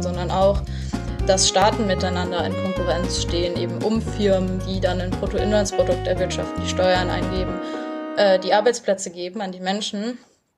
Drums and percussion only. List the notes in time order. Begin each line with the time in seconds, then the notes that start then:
0.03 ride
0.14 ride
0.29 ride
0.41 snare, hi-hat pedal
0.55 kick, ride
0.67 ride
0.82 ride
0.93 snare, hi-hat pedal
1.08 kick, ride
1.19 kick, ride
1.35 ride
1.46 hi-hat pedal
1.60 snare, ride
1.72 snare, ride
1.87 ride
1.98 hi-hat pedal
2.13 ride
2.25 ride
2.39 ride
2.50 hi-hat pedal
2.65 ride
2.76 ride
2.91 ride
3.03 snare, hi-hat pedal
3.17 kick, ride
3.28 kick, ride
3.43 snare, ride
3.55 hi-hat pedal
3.69 ride
3.81 snare, ride
3.95 ride
4.07 hi-hat pedal
4.22 ride
4.33 ride
4.48 ride
4.60 hi-hat pedal
4.74 ride
4.86 snare, ride
5.00 ride
5.12 snare, hi-hat pedal
5.26 kick, snare, ride
5.38 kick, ride
5.53 ride
5.64 hi-hat pedal
5.79 snare, ride
5.91 snare, ride
6.06 ride
6.17 hi-hat pedal
6.32 ride
6.43 ride
6.57 ride
6.69 hi-hat pedal
6.83 ride
6.95 ride
7.10 ride
7.22 snare, hi-hat pedal
7.36 kick, ride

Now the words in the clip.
sondern auch, dass Staaten miteinander in Konkurrenz stehen, eben um Firmen, die dann ein Bruttoinlandsprodukt erwirtschaften, die Steuern eingeben, äh, die Arbeitsplätze geben an die Menschen.